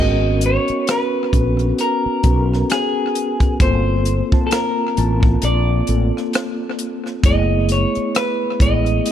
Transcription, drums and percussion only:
0.41 closed hi-hat
0.68 closed hi-hat
0.87 cross-stick, closed hi-hat
1.33 kick, closed hi-hat
1.59 closed hi-hat
1.78 closed hi-hat
2.23 kick, closed hi-hat
2.54 cross-stick
2.70 cross-stick, closed hi-hat
3.15 closed hi-hat
3.40 kick, closed hi-hat
3.60 kick, closed hi-hat
4.05 closed hi-hat
4.32 kick
4.51 cross-stick, closed hi-hat
4.97 closed hi-hat
5.23 kick
5.42 closed hi-hat
5.87 closed hi-hat
6.17 cross-stick
6.33 cross-stick, closed hi-hat
6.79 closed hi-hat
7.06 cross-stick
7.23 kick, closed hi-hat
7.69 closed hi-hat
7.95 closed hi-hat
8.15 cross-stick, closed hi-hat
8.60 kick, closed hi-hat
8.86 closed hi-hat
9.06 closed hi-hat

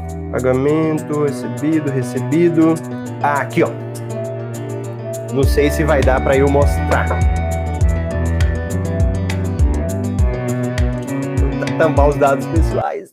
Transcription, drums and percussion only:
0.09 shaker
0.39 shaker
0.54 shaker
0.69 shaker
0.98 shaker
1.13 shaker
1.28 shaker
1.58 shaker
1.73 shaker
1.87 shaker
2.17 shaker
2.32 shaker
2.47 shaker
2.54 shaker
2.62 shaker
2.69 shaker
2.76 shaker
2.84 shaker
3.06 shaker
3.36 shaker
3.51 shaker
3.66 shaker
3.95 shaker
4.10 shaker
4.25 shaker
4.54 shaker
4.69 shaker
4.84 shaker
5.14 shaker
5.29 shaker
5.43 kick, closed hi-hat, shaker
5.73 shaker
5.88 shaker
6.02 finger snap, kick, closed hi-hat, shaker
6.17 closed hi-hat
6.33 shaker
6.47 closed hi-hat, shaker
6.62 kick, closed hi-hat, shaker
6.92 finger snap, shaker
7.07 shaker
7.21 kick, closed hi-hat, shaker
7.36 closed hi-hat
7.52 shaker
7.67 shaker
7.74 shaker
7.81 kick, closed hi-hat, shaker
7.89 shaker
8.11 closed hi-hat
8.26 closed hi-hat, shaker
8.40 finger snap, kick, closed hi-hat, shaker
8.55 closed hi-hat
8.71 shaker
8.85 closed hi-hat, shaker
9.00 kick, closed hi-hat, shaker
9.15 closed hi-hat
9.30 finger snap, shaker
9.45 shaker
9.59 kick, closed hi-hat, shaker
9.74 closed hi-hat
9.89 shaker
10.04 shaker
10.19 kick, closed hi-hat, shaker
10.49 shaker
10.64 shaker
10.78 finger snap, kick, closed hi-hat, shaker
10.93 closed hi-hat
10.98 closed hi-hat
11.03 closed hi-hat
11.08 shaker
11.22 closed hi-hat, shaker
11.37 kick, closed hi-hat, shaker
11.67 finger snap
11.83 shaker
11.97 kick, closed hi-hat, shaker
12.12 closed hi-hat
12.27 shaker
12.42 shaker
12.56 kick, closed hi-hat, shaker
12.71 closed hi-hat

